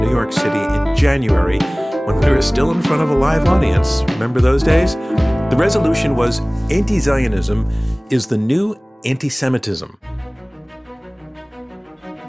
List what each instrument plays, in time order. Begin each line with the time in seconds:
Already playing: analog synth bass A1, upright piano A2 G3 C4 E4 A4
0.05 tenor saxophone C4
0.36 tenor saxophone D4, snare, closed hi-hat
0.68 analog synth bass G1
0.85 tenor saxophone E4
0.98 kick, closed hi-hat
1.28 analog synth bass A1, upright piano A2 G3 C4 E4, tenor saxophone D4, kick, closed hi-hat
1.32 upright piano A4
1.60 upright piano G5, snare, closed hi-hat
1.77 upright piano G4 E5
1.92 upright piano E4 C5, closed hi-hat
2.09 analog synth bass F1, upright piano C4 A4
2.16 upright piano G2 G3
2.21 analog synth bass G1, upright piano A3 F4, tenor saxophone D4, kick, closed hi-hat
2.25 upright piano A#3 A4
2.52 tenor saxophone A#3
2.71 snare
2.84 tenor saxophone C4, snare, closed hi-hat
3.16 analog synth bass F1
3.31 tenor saxophone D4
3.42 upright piano D3 A3, tenor saxophone C4, kick, closed hi-hat
3.46 analog synth bass D2, upright piano C4 E4
3.51 upright piano F4
3.63 tenor saxophone A3
3.76 analog synth bass C2, tenor saxophone A3, kick
4.08 snare, closed hi-hat
4.39 kick, closed hi-hat
4.57 analog synth bass G1
4.61 upright piano A2
4.65 upright piano A3
4.70 analog synth bass A1, tenor saxophone A3, upright piano C4, kick, snare
4.74 upright piano E4
4.78 upright piano G4
5.09 upright piano A2
5.14 upright piano A3
5.18 analog synth bass A1, tenor saxophone A3, upright piano C4, kick, snare
5.22 upright piano E4
5.26 upright piano G4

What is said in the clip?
New York City in January when we were still in front of a live audience. Remember those days? The resolution was anti Zionism is the new anti Semitism.